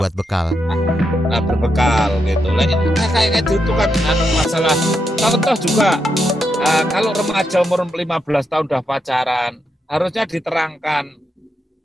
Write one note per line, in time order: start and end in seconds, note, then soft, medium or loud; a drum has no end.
0.51 1.47 E2 medium
0.51 1.49 E3 medium
0.51 1.49 G3 medium
0.51 1.49 B3 medium
0.51 0.59 E4 loud
0.51 1.49 G4 medium
0.51 1.40 B4 loud
0.88 0.92 E5 medium
0.88 snare soft
1.00 snare loud
1.13 1.18 B4 medium
1.25 1.33 E5 medium
1.49 2.45 D2 medium
1.49 2.47 D3 medium
1.49 2.47 F#3 medium
1.49 2.47 A3 medium
1.49 2.47 F#4 medium
1.49 1.55 F#5 loud
1.87 1.90 D4 medium
1.98 2.07 D4 loud
1.98 snare loud
2.36 2.39 D5 medium
2.48 3.44 E2 medium
2.48 4.43 E3 medium
2.48 3.45 G3 medium
2.48 3.45 B3 medium
2.48 3.45 G4 medium
2.48 3.37 B4 loud
2.61 2.66 B4 medium
2.61 mid tom medium
2.72 2.81 E5 medium
2.85 high conga medium
2.97 3.02 G5 loud
2.97 snare loud
3.34 3.37 E4 medium
3.34 mid tom medium
3.46 4.42 A1 medium
3.46 4.44 C3 medium
3.46 4.44 A3 medium
3.46 4.44 E4 medium
3.46 3.54 E4 medium
3.46 4.35 C5 medium
3.46 reverse cymbal medium
3.84 3.87 E5 medium
3.95 snare loud
4.08 4.13 C5 medium
4.20 4.28 E5 medium
4.33 high conga medium
4.44 4.78 E2 loud
4.44 5.42 E3 medium
4.44 5.42 G3 medium
4.44 5.42 B3 medium
4.44 4.53 E4 loud
4.44 5.42 G4 medium
4.44 5.34 B4 loud
4.44 5.34 B4 medium
4.44 kick loud
4.44 closed hi-hat medium
4.44 riser medium
4.57 closed hi-hat soft
4.69 open hi-hat loud
4.82 5.15 E1 medium
4.82 4.85 E5 medium
4.82 open hi-hat medium
4.94 kick medium
4.94 closed hi-hat medium
5.07 5.12 B4 medium
5.07 closed hi-hat soft
5.18 5.29 D2 medium
5.18 5.26 E5 medium
5.18 open hi-hat loud
5.31 closed hi-hat medium
5.43 6.40 D3 medium
5.43 6.40 F#3 medium
5.43 6.40 A3 medium
5.43 6.40 F#4 medium
5.43 5.48 F#5 loud
5.43 kick loud
5.43 closed hi-hat medium
5.56 closed hi-hat soft
5.67 5.78 D2 loud
5.67 open hi-hat medium
5.80 5.83 D4 medium
5.80 closed hi-hat soft
5.80 high woodblock medium
5.92 6.00 D4 loud
5.92 kick loud
5.92 closed hi-hat medium
6.05 6.38 D2 medium
6.05 closed hi-hat soft
6.05 high woodblock medium
6.17 open hi-hat loud
6.30 6.33 D5 medium
6.30 closed hi-hat medium
6.41 6.75 E2 medium
6.41 8.36 E3 medium
6.41 7.39 G3 medium
6.41 7.39 B3 medium
6.41 7.39 G4 medium
6.41 7.30 B4 loud
6.41 kick loud
6.41 closed hi-hat medium
6.54 6.59 B4 medium
6.54 closed hi-hat soft
6.66 6.74 E5 medium
6.66 open hi-hat loud
6.79 7.12 E1 medium
6.79 closed hi-hat medium
6.90 6.96 G5 loud
6.90 kick loud
6.90 closed hi-hat medium
7.03 closed hi-hat soft
7.15 7.26 D2 medium
7.15 open hi-hat loud
7.28 7.31 E4 medium
7.28 closed hi-hat medium
7.40 8.37 C3 medium
7.40 8.37 A3 medium
7.40 7.48 E4 loud
7.40 8.37 E4 medium
7.40 8.29 C5 loud
7.40 kick loud
7.40 closed hi-hat medium
7.52 closed hi-hat soft
7.64 7.75 A1 loud
7.64 kick loud
7.64 open hi-hat loud
7.77 7.80 E5 medium
7.77 closed hi-hat medium
7.89 kick loud
7.89 closed hi-hat medium
8.02 8.35 A1 medium
8.02 8.07 C5 medium
8.02 kick medium
8.02 closed hi-hat soft
8.13 8.21 E5 medium
8.13 kick loud
8.13 open hi-hat loud
8.13 high woodblock medium
8.26 kick loud
8.26 closed hi-hat medium